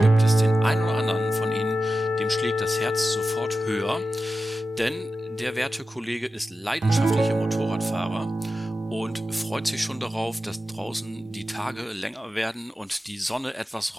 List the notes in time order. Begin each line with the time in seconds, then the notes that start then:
0.00 A2 A3 C#4 A4
6.82 A2
6.89 E3
6.96 C#4
7.03 E4
7.10 A4
7.18 C#5